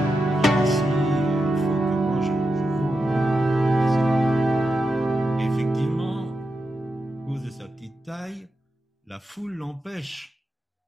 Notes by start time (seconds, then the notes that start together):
Already playing: B2 D3 G3 D4 E4 F#4
0.44 B2 G3 D4 F#4
2.90 C3 A3 E4 G4